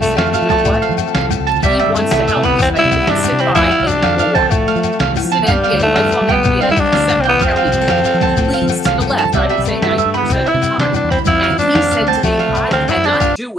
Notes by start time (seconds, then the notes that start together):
Already playing: C2 F3 C4
0.01 A3 A4, closed hi-hat, shekere
0.09 high conga, low conga, shekere
0.17 F2 A3 A4 F5, snare, closed hi-hat, low agogo
0.26 low conga, shekere
0.34 A4 F5, closed hi-hat, shekere
0.42 F3, shekere
0.49 A4 A5, kick, snare, closed hi-hat, high conga, low agogo, shekere
0.58 shekere
0.65 A2 F3, kick, closed hi-hat, low agogo, shekere
0.73 shekere
0.81 C4 F5, closed hi-hat, low conga
0.89 F3, high conga, low conga, shekere
0.98 A4, closed hi-hat, low conga, low agogo, shekere
1.06 low conga, shekere
1.13 C2 A4 F5, snare, closed hi-hat, low conga, shekere
1.21 low conga
1.30 A4, closed hi-hat, high conga, low agogo, shekere
1.39 C#2, low conga
1.47 A4 A5, closed hi-hat
1.54 low conga, shekere
1.62 C2 C3 G3 E5, kick, closed hi-hat, high conga, low agogo, shekere
1.71 shekere
1.79 G3 E5, closed hi-hat, low conga, low agogo
1.86 G2, low conga
1.96 A3 E4, closed hi-hat, shekere
2.02 high conga, low conga
2.11 C2 B4 E5, snare, closed hi-hat, low agogo, shekere
2.19 low conga
2.28 E4 E5, closed hi-hat, shekere
2.36 C3
2.43 B3 B4 B5, kick, snare, closed hi-hat, high conga, low conga, low agogo
2.51 low conga
2.59 E2 C3 C4, kick, closed hi-hat, low agogo, shekere
2.75 G3 E4 E5, closed hi-hat, shekere
2.84 C3, high conga, low conga, shekere
2.92 B3, kick, closed hi-hat, low agogo, shekere
3.01 shekere
3.07 G2 C3 D4 E5, snare, closed hi-hat, shekere
3.16 low conga
3.23 closed hi-hat, high conga, low conga, low agogo, shekere
3.32 C3
3.39 E3 C4 B5, closed hi-hat
3.48 low conga
3.55 F2 F3 A3 C4 E4 F5, kick, closed hi-hat, high conga, low agogo, shekere
3.64 shekere
3.71 F5, muted steel-string acoustic guitar stroke, closed hi-hat, low conga, low agogo
3.79 C2, low conga
3.87 D4 A4, closed hi-hat, shekere
3.95 high conga, low conga
4.03 F2 A4 F5, snare, closed hi-hat, low agogo, shekere
4.10 low conga
4.19 A4 F5, closed hi-hat, shekere
4.27 F3
4.35 C4 A4 A5, kick, snare, closed hi-hat, low conga, low agogo
4.43 low conga
4.51 A2 F3 A3, kick, closed hi-hat, low conga, low agogo, shekere
4.67 A3 F5, closed hi-hat, shekere
4.74 F3, high conga, shekere
4.83 A4, closed hi-hat, low agogo, shekere
4.92 shekere
4.99 C2 D3 F5, snare, closed hi-hat, shekere
5.08 low conga
5.15 E3, closed hi-hat, high conga, low conga, low agogo, shekere
5.24 F3
5.32 F3 A5, closed hi-hat
5.39 A3, low conga
5.47 G2 F5, kick, closed hi-hat, high conga, low agogo, shekere
5.51 G3
5.63 G3 F5, closed hi-hat, low conga, low agogo
5.72 D2, low conga
5.80 A3 F4, closed hi-hat, shekere
5.88 high conga, low conga
5.96 G2 B4 F5, snare, closed hi-hat, low agogo, shekere
6.05 low conga
6.11 F4, closed hi-hat, shekere
6.21 G3
6.28 B3 G5, kick, closed hi-hat, high conga, low conga, low agogo
6.36 low conga
6.43 G2 B2, kick, closed hi-hat, low agogo, shekere
6.61 G3 C4 F5, closed hi-hat, shekere
6.69 G3 E4, high conga, low conga, shekere
6.76 D4, kick, closed hi-hat, low agogo, shekere
6.85 shekere
6.92 D2 C3 F5, snare, closed hi-hat, shekere
7.01 low conga
7.08 D3, closed hi-hat, high conga, low conga, low agogo, shekere
7.18 C2 C4
7.24 E3 G5, closed hi-hat
7.29 B3
7.34 low conga
7.39 F2 F3 F5, kick, closed hi-hat, high conga, low agogo, shekere
7.44 C4
7.50 shekere
7.56 F5, closed hi-hat, low agogo
7.65 C2, low conga, shekere
7.72 G4, closed hi-hat, shekere
7.80 A4, high conga
7.88 F2 A4 F5, snare, closed hi-hat, low agogo, shekere
7.97 low conga, shekere
8.04 A4 F5, closed hi-hat, shekere
8.14 F3, low conga, shekere
8.21 A4 A5, kick, closed hi-hat, high conga, low agogo
8.29 low conga
8.37 A2 F3, kick, closed hi-hat, low agogo, shekere
8.44 shekere
8.53 C4 F5, closed hi-hat
8.60 F3, high conga, low conga, shekere
8.68 A4, closed hi-hat, low agogo, shekere
8.78 low conga
8.85 C2 A4 F5, snare, closed hi-hat, shekere
8.94 low conga
9.00 A4, closed hi-hat, high conga, low agogo, shekere
9.09 G2, shekere
9.18 A4 A5, closed hi-hat, low conga
9.25 low conga
9.33 C2 C3 G3 B3 E5, kick, closed hi-hat, high conga, low agogo, shekere
9.49 B4 E5, closed hi-hat, low conga, low agogo
9.57 B1, low conga, shekere
9.65 G3 A3 B3, closed hi-hat, shekere
9.75 high conga
9.81 G2 E5, snare, closed hi-hat, low conga, low agogo
9.91 low conga, shekere
9.98 G2 E5, closed hi-hat, shekere
10.05 G2, low conga
10.14 B3 E4 B5, closed hi-hat, high conga, low conga, low agogo
10.23 low conga
10.29 C3 C4, muted steel-string acoustic guitar stroke, kick, closed hi-hat, low agogo, shekere
10.46 B3 E4 E5, closed hi-hat, low conga
10.54 C3, high conga, low conga
10.62 G3 B3, closed hi-hat, low agogo, shekere
10.78 C3 D4 C5, snare, closed hi-hat, shekere
10.85 low conga
10.93 G2 D4, closed hi-hat, high conga, low agogo, shekere
11.04 E2
11.10 C4 E4 B5, kick, closed hi-hat
11.18 low conga, shekere
11.25 F2 F3 C4 E4 F5, kick, closed hi-hat, high conga, low agogo, shekere
11.42 C4 F5, closed hi-hat, low conga, low agogo
11.50 F3, low conga, shekere
11.58 A3 C4 D4, closed hi-hat, low conga, shekere
11.67 high conga
11.75 F2 F5, snare, closed hi-hat, low conga, low agogo
11.83 low conga, shekere
11.91 C3 F5, closed hi-hat, shekere
12.00 D2, low conga
12.07 C4 G4 A5, closed hi-hat, high conga, low conga, low agogo
12.15 A4, low conga
12.23 F3 A3 C4, kick, closed hi-hat, low agogo, shekere
12.39 A4 F5, snare, closed hi-hat, low conga
12.48 C2, high conga, low conga
12.55 A3 C4, closed hi-hat, low agogo, shekere
12.71 D2 D3 C4 F5, snare, closed hi-hat, shekere
12.80 low conga
12.88 E3 E4, closed hi-hat, high conga, low agogo, shekere
12.96 F#2
13.04 F3 D4 A5, closed hi-hat
13.13 low conga, shekere
13.20 G2 G3 D4 F5, kick, closed hi-hat, high conga, low agogo, shekere
13.24 F4 B4